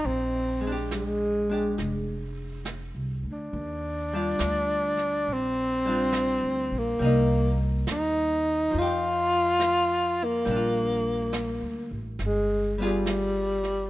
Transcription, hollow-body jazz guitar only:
X:1
M:4/4
L:1/8
Q:"Swing" 1/4=69
K:Bb
V:1 name="Hollow-body jazz guitar"
z [_A,DG]2 [A,DG]4- [A,DG] | z [G,DF]4 [G,DF]3 | [G,B,E]4 [F,EG]4 | [G,DF]4 z [G,=B,F_A]3 |]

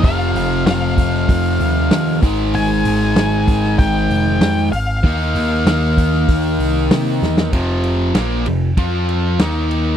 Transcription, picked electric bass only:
X:1
M:4/4
L:1/8
Q:1/4=96
K:Fm
V:1 name="Picked electric bass" clef=bass
F,,, F,,, F,,,2 F,,, E,, E,, A,,, | A,,, A,,, A,,,2 A,,, F,,, F,, A,,, | E,, E,, E,,2 E,, C,, C, =E,, | F,,,2 B,,, F,,, F,,2 E,,2 |]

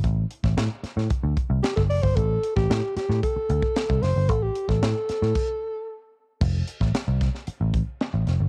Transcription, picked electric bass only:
X:1
M:4/4
L:1/16
Q:1/4=113
K:Flyd
V:1 name="Picked electric bass" clef=bass
A,,,2 z A,,, A,, z2 A,, z D,, z C,, z G,,, ^F,,, G,,, | A,,,2 z A,,, A,, z2 A,, z2 D,, z2 C,, ^F,,, G,,, | A,,,2 z A,,, A,, z2 A,, z8 | F,,,2 z A,,, z C,,2 z2 A,,,2 z2 A,,, F,,, G,,, |]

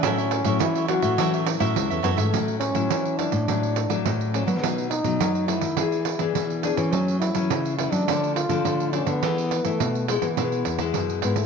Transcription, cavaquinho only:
X:1
M:4/4
L:1/16
Q:1/4=104
K:A
V:1 name="Cavaquinho"
[FAce] [Ace] z [Ace]2 [Ace]2 [Ace] [FAce] [Ace] z [Ace]2 [Ace] [FAce] [Ace] | z16 | z16 | z16 |
z16 |]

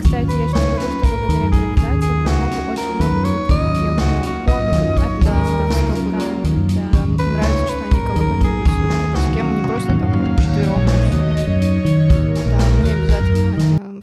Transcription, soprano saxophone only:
X:1
M:7/8
L:1/8
Q:1/4=122
K:Ebm
V:1 name="Soprano saxophone"
z c d c B2 A | A A G2 B c d | e2 G G e2 d | B3 z4 |
z c d c B B A | A2 G4 z | z6 z | z6 z |]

